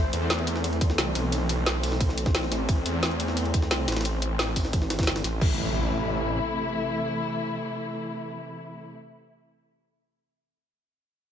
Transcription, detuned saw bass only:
Already playing: A1
0.13 E2
0.98 C2
1.15 B1
2.52 A1
2.69 A1
2.86 E2
3.71 C2
3.88 A1
4.83 G#1
5.10 G1
5.24 A1
5.41 A1

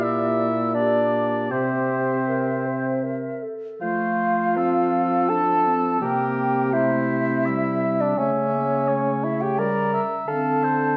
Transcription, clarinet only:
Already playing: G4
0.77 G4
1.53 G4
2.28 A#4
2.66 C5
3.04 A#4
3.43 A4
3.83 A3
4.57 C4
5.29 D4
5.67 C4
6.02 A#3
6.74 A3
7.48 G3
8.19 A3
8.54 A#3
8.89 A3
9.59 G3
10.28 C4

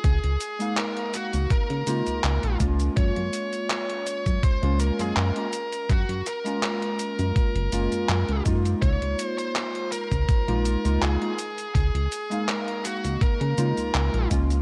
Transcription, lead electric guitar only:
0.05 G#4
0.78 A#4
1.14 F#4
1.51 A#4
2.97 C#5
4.07 C#5
4.44 C5
4.81 A#4
5.00 G#4
5.17 A#4
5.90 F#4
6.27 A#4
8.82 C#5
9.24 C5
9.38 C5
9.92 A#4
11.02 G#4
11.75 G#4
12.48 A#4
12.85 F#4
13.22 A#4

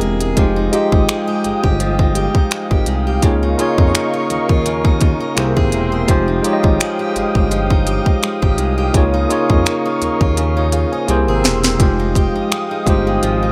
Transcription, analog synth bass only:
0.01 E1
0.37 F1
0.92 G#1
1.45 G1
1.64 G1
2.71 G#1
2.87 C2
3.23 C#2
3.78 F2
4.30 D#2
4.49 D#2
5.37 C2
5.57 G#1
5.73 E1
6.08 F1
6.64 G#1
7.16 G1
7.35 G1
8.42 G#1
8.58 C2
8.94 C#2
9.50 F2
10.02 D#2
10.21 D#2
11.09 C2
11.28 G#1
11.44 E1
11.80 F1
12.35 G1
12.87 G1
13.23 G#1

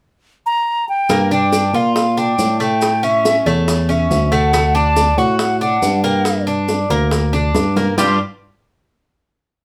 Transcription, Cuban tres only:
1.10 A#3
1.31 D4
1.74 F4
2.17 D4
2.60 A3
3.03 C#4
3.46 A3
3.89 C#4
4.32 A3
4.53 A3
4.75 D4
5.18 F#4
5.61 D4
6.04 A#3
6.47 D4
6.90 A#3
7.33 D4
7.77 A#3
7.98 G3 D4 F4

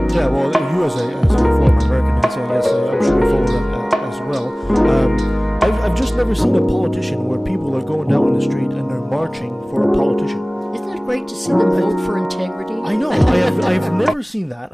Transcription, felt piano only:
Already playing: F#3 B3 C#4 D#4 A#4
1.30 G#3
1.34 B3 D#4
1.41 F4 A#4
2.49 B4 D#5
2.65 A#4 C#5
2.92 G#4 B4
3.00 G#3 C#4
3.07 F4 F#4
3.15 A4
3.21 A#4
4.70 G#3 B3
4.77 D#4 F4
4.85 A#4
6.38 G#2 F#3
6.44 B3 C#4
6.50 D#4 A#4
8.07 C#3 G#3
8.13 B3 D#4
8.19 F4 A#4
9.77 G#3 C#4
9.84 F4
9.88 F#4 G#4
9.98 A#4
11.45 F3 C#4
11.52 F#3 D#4
11.56 F4 A#4
13.15 G#2 F#3
13.21 B3 C#4
13.27 D#4 A#4

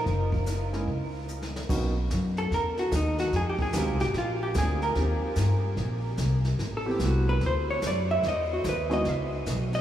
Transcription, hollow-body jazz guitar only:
Already playing: A#4
2.38 A4
2.54 A#4
2.79 F#4
2.96 D#4
3.20 F#4
3.36 G#4
3.49 G4
3.62 G#4
3.77 A#4
4.01 G4
4.18 F4
4.43 G4
4.58 G#4
4.83 A#4
6.77 A4
6.91 G4
7.05 F#4
7.29 B4
7.46 C5
7.71 C#5
7.87 D5
8.11 E5
8.28 D#5
8.53 F#4
8.69 B4
8.93 D#5
9.09 E5
9.75 D#5

